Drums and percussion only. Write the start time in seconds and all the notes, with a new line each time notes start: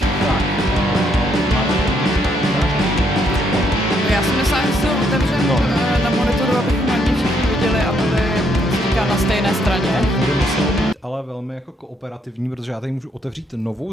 0.03 kick, ride
0.21 snare
0.30 kick
0.40 kick, ride
0.58 snare
0.67 kick
0.76 kick, ride
0.95 snare
1.14 kick, ride
1.34 snare
1.51 kick, ride
1.69 snare
1.78 kick
1.87 kick, ride
2.06 snare
2.15 kick
2.24 kick, ride
2.43 snare
2.61 kick, ride
2.79 snare
2.97 kick, ride
3.16 snare
3.26 kick
3.35 kick, ride
3.53 snare
3.63 kick
3.72 kick, ride
3.91 snare
4.09 kick, snare
4.27 snare
4.45 kick, ride
4.64 snare
4.74 kick
4.82 kick, ride
5.02 snare
5.20 kick, ride
5.39 snare
5.57 kick, ride
5.76 snare
5.95 kick, ride
6.13 snare
6.23 kick
6.32 kick, ride
6.51 snare
6.70 kick, ride
6.88 snare
7.06 kick, ride
7.25 snare
7.43 kick, ride
7.61 snare
7.71 kick
7.80 kick, ride
7.99 snare
8.17 kick, ride
8.36 snare
8.55 kick, ride
8.73 snare
8.91 kick, ride
9.10 snare
9.20 kick
9.28 kick, ride
9.46 snare
9.65 kick, ride
9.84 snare
10.03 kick, ride
10.22 snare
10.41 kick, crash
10.59 snare
10.69 kick
10.78 kick, ride